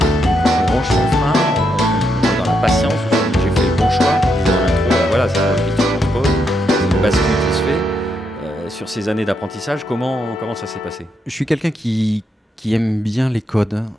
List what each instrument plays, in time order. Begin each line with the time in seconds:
0.00 picked electric bass D2, baritone saxophone D2, upright piano A3 D4 E4 F#4 A4, horn section A3 A4, kick, ride, tambourine
0.23 picked electric bass E2, upright piano A3 D4 E4 F#4 A4, vibraphone F#5, kick, ride
0.34 horn section B3 B4
0.44 upright piano A3 D4 E4 F#4 A4, horn section A3 A4, clean electric guitar A3 E4 F#4 D5, snare, ride, tambourine
0.67 picked electric bass D2, upright piano A3 D4 E4 F#4 A4, horn section B3 B4, vibraphone G5, kick, snare, ride
0.90 picked electric bass A1, baritone saxophone F#2, upright piano A3 D4 E4 F#4 A4, horn section A3 A4, kick, ride, tambourine
1.12 picked electric bass D3, upright piano A3 D4 E4 F#4 A4, vibraphone A5, kick, snare, ride
1.34 upright piano A3 D4 E4 F#4 A4, clean electric guitar A3 E4 F#4 D5, horn section E4 E5, snare, ride, tambourine
1.56 picked electric bass G1, upright piano A3 D4 E4 F#4 A4, vibraphone B5, ride
1.78 picked electric bass A1, baritone saxophone A2, upright piano A3 C#4 E4 A4 C#5, vibraphone A5, ride, tambourine
2.01 picked electric bass B1, upright piano A3 C#4 E4 A4 C#5, ride
2.23 upright piano A3 C#4 E4 A4 C#5, clean electric guitar E4 A4 C#5 E5, snare, ride, tambourine
2.45 picked electric bass A1, upright piano A3 C#4 E4 A4 C#5, vibraphone F#5, ride
2.67 picked electric bass E2, baritone saxophone A2, upright piano A3 C#4 E4 A4 C#5, vibraphone C#5, kick, ride, tambourine
2.89 picked electric bass A2, upright piano A3 C#4 E4 A4 C#5, ride
3.11 baritone saxophone E2, upright piano A3 C#4 E4 A4 C#5, clean electric guitar E4 A4 C#5 E5, snare, ride, tambourine
3.33 picked electric bass F#1, baritone saxophone F#2, upright piano A3 C#4 E4 A4 C#5, kick, ride
3.55 picked electric bass E1, baritone saxophone E2, upright piano G3 B3 E4 G4 B4, horn section A3 A4, kick, ride, tambourine
3.78 picked electric bass F#1, upright piano G3 B3 E4 G4 B4, vibraphone F#5, kick, ride
3.90 horn section B3 B4
4.00 upright piano G3 B3 E4 G4 B4, horn section A3 A4, clean electric guitar E4 G4 B4 E5, snare, ride, tambourine
4.22 picked electric bass E1, upright piano G3 B3 E4 G4 B4, horn section B3 B4, vibraphone E5, kick, snare, ride
4.45 picked electric bass B1, baritone saxophone F#2, upright piano G3 B3 E4 G4 B4, horn section A3 A4, kick, ride, tambourine
4.67 picked electric bass E2, upright piano G3 B3 E4 G4 B4, vibraphone D5, kick, snare, ride
4.89 upright piano G3 B3 E4 G4 B4, clean electric guitar E4 G4 B4 E5, horn section E4 E5, vibraphone C#5, snare, ride, tambourine
5.11 picked electric bass F#1, upright piano G3 B3 E4 G4 B4, ride
5.29 vibraphone E5
5.34 picked electric bass G1, baritone saxophone G2, upright piano G3 B3 D4 G4 B4, vibraphone D5, ride, tambourine
5.56 picked electric bass A1, upright piano G3 B3 D4 G4 B4, ride
5.79 upright piano G3 B3 D4 G4 B4, clean electric guitar D4 G4 B4 D5, snare, ride, tambourine
6.01 picked electric bass G1, upright piano G3 B3 D4 G4 B4, kick, ride
6.24 picked electric bass D2, baritone saxophone E2, upright piano G3 B3 D4 G4 B4, kick, ride, tambourine
6.46 picked electric bass G2, upright piano G3 B3 D4 G4 B4, snare, ride
6.69 baritone saxophone D2, upright piano G3 B3 D4 G4 B4, clean electric guitar D4 G4 B4 D5, muted picked electric bass stroke, snare, ride, tambourine
6.80 picked electric bass F#2
6.91 baritone saxophone F#2, picked electric bass G2, upright piano G3 B3 D4 G4 B4, kick, ride
7.11 picked electric bass D2, baritone saxophone F#2, horn section F#3 E4 A4, clean electric guitar A3 E4, upright piano D4 E4 F#4, kick, crash, tambourine
7.16 clean electric guitar F#4 D5, upright piano A4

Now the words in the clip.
Donc on ronge son frein, on, on- on est dans la patience, on se dit j'ai fait le bon choix. Je le disais dans l'intro, là voilà, c'est toujours les questions qu'on se pose. C'est une bascule qui se fait. Euh, sur ces années d'apprentissage, comment, comment ça s'est passé? Je suis quelqu'un qui, qui aime bien les codes.